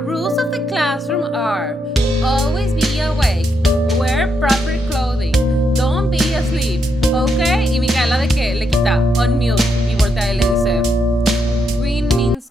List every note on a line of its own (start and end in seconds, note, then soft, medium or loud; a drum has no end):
0.00 1.92 A#2 soft
0.00 1.93 F3 soft
0.00 1.96 A#3 soft
0.00 0.24 C4 soft
0.00 0.27 D4 soft
0.00 1.98 A#4 medium
0.00 0.29 C5 medium
0.25 1.08 D4 soft
0.25 1.08 D5 medium
1.10 1.71 D4 soft
1.10 1.70 D5 medium
1.96 2.56 G#1 medium
1.96 3.19 G#2 medium
1.96 3.57 A#3 medium
1.96 3.57 G#4 medium
1.96 2.03 B4 medium
1.96 kick medium
1.96 crash medium
2.04 3.61 C5 medium
2.38 closed hi-hat medium
2.60 3.19 G#1 medium
2.81 snare medium
2.81 closed hi-hat medium
3.22 4.10 D#2 medium
3.22 kick medium
3.22 closed hi-hat medium
3.44 closed hi-hat soft
3.64 5.25 A#3 medium
3.64 5.26 G#4 medium
3.64 5.26 D5 medium
3.64 kick medium
3.64 closed hi-hat medium
3.89 snare soft
4.08 4.89 G#1 medium
4.08 closed hi-hat medium
4.50 snare medium
4.50 closed hi-hat medium
4.92 5.31 A#1 medium
4.92 closed hi-hat medium
5.33 5.94 C2 medium
5.33 6.57 C3 medium
5.33 6.94 A#3 medium
5.33 6.95 D#4 medium
5.33 6.95 C5 medium
5.33 kick medium
5.33 closed hi-hat medium
5.75 closed hi-hat medium
5.98 7.42 A#1 medium
6.19 snare medium
6.19 closed hi-hat medium
6.62 closed hi-hat medium
6.83 closed hi-hat soft
7.02 8.63 A#3 medium
7.02 8.64 D#4 medium
7.02 8.64 C5 medium
7.02 kick medium
7.02 closed hi-hat medium
7.26 snare soft
7.45 7.85 C2 medium
7.45 closed hi-hat medium
7.66 closed hi-hat soft
7.88 8.27 D#2 medium
7.88 snare medium
7.88 closed hi-hat medium
8.30 8.70 G#1 medium
8.30 kick medium
8.30 closed hi-hat medium
8.72 9.32 A#1 loud
8.72 9.95 A#2 medium
8.72 10.33 A#3 medium
8.72 10.33 F4 medium
8.72 10.34 D5 medium
8.72 kick medium
8.72 closed hi-hat medium
9.15 closed hi-hat medium
9.36 9.95 A#1 medium
9.57 snare medium
9.57 closed hi-hat medium
9.99 10.80 F1 medium
9.99 kick medium
9.99 closed hi-hat medium
10.21 closed hi-hat soft
10.40 12.01 A#3 medium
10.40 12.02 F4 medium
10.40 12.02 D5 medium
10.40 kick medium
10.40 closed hi-hat medium
10.84 11.65 A#1 medium
10.84 closed hi-hat medium
11.26 snare medium
11.26 closed hi-hat medium
11.68 12.08 G#1 medium
11.68 closed hi-hat medium
12.10 12.35 A#1 medium
12.10 12.35 A#2 medium
12.10 12.35 A#3 medium
12.10 12.35 F4 medium
12.10 12.35 G4 medium
12.10 kick medium
12.10 closed hi-hat medium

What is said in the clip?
rules of the classroom are always be awake, wear proper clothing, don't be asleep, ¿ok? Y Micaela de que le quita on mute y voltea y le dice, green means